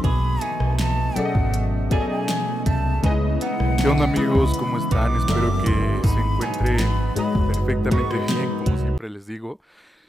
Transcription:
Already playing: E3
0.04 B1 B2 A3 B3 G#4 D#5 B5, kick, closed hi-hat
0.41 A3 D#4 G#5, closed hi-hat
0.60 B1, cross-stick
0.79 D#4 A5, snare, closed hi-hat
1.15 B2 F#3 A3 C#4 G#4 A4 D5 F#5, muted fingered electric bass stroke, closed hi-hat
1.25 D#5
1.35 G#1, kick
1.54 closed hi-hat
1.90 B2 F#3 A3 C#4 D#4 G#4 A4 D5 G#5, kick, closed hi-hat
2.00 D#5
2.11 G#5
2.28 snare, closed hi-hat
2.66 C2 A3 A5, kick, closed hi-hat
3.03 C#2 C#3 E3 G#3 D#4 B4 D#5 G#5, kick, closed hi-hat
3.11 E4
3.41 E3 B3 D#4 F#5, closed hi-hat
3.60 B1, cross-stick
3.78 A3, snare, closed hi-hat
3.98 B3
4.15 C#3 E3 G#3 E4 B4 D#5 B5, muted fingered electric bass stroke, closed hi-hat
4.35 C#2, kick
4.54 closed hi-hat
4.91 B1 E3 B3 D#4 D6, kick, closed hi-hat
5.28 F#1 F#2 F#3 F#4 A4 A#4 D5 E5, snare, closed hi-hat
5.66 G1 E3 C6, kick, closed hi-hat
6.04 G#1 G#2 G#3 D#4 F#4 B4 B5, kick, closed hi-hat
6.41 F#3 B3 D#4 G#5, closed hi-hat
6.54 closed hi-hat
6.60 G#1
6.66 closed hi-hat
6.79 B3 B5, snare, closed hi-hat
7.15 G#2 F#3 G#3 F#4 B4 D#5 B5, muted fingered electric bass stroke, closed hi-hat
7.35 F#1, kick
7.54 closed hi-hat
7.90 G#2 F#3 G#3 B3 D#4 F#4 A#4 D#5 C#6, kick, closed hi-hat
7.99 B4
8.11 B5, cross-stick
8.29 D#4, snare, closed hi-hat
8.66 C2 F#3, kick, closed hi-hat

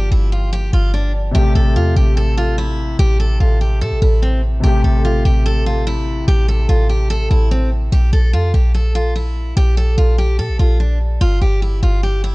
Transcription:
Already playing: F3 A#3 G4
0.11 G1 E4
0.32 F4
0.53 G4
0.73 G1 F4
0.94 D4
1.31 A1 C3 A3 G4
1.38 G4
1.55 A1 A4
1.76 E2 F4
1.96 A1 G4
2.17 A4
2.37 F4
2.58 E4
2.99 A1 G4
3.20 A4
3.40 A1 F4
3.61 G4
3.81 A2 A4
3.92 A1
4.02 A1 E4
4.22 C4
4.60 A1 C3 A3 G4
4.67 G4
4.84 A1 A4
5.05 F4
5.25 A1 G4
5.46 A4
5.66 F4
5.87 E4
6.28 A1 G4
6.48 A4
6.69 A1 F4
6.89 G4
7.10 A4
7.31 A1 E4
7.51 C4
7.92 A#1 G4
8.13 A#1 A4
8.33 F2 F4
8.54 A#1 G4
8.74 A4
8.95 F4
9.15 E4
9.57 A#1 G4
9.77 A4
9.98 A#1 F4
10.18 G4
10.39 A#2 A4
10.49 A#1
10.59 A#1 F4
10.80 D4
11.21 G1 F4
11.41 G1 G4
11.62 E4
11.83 G1 F4
12.03 G4
12.24 E4

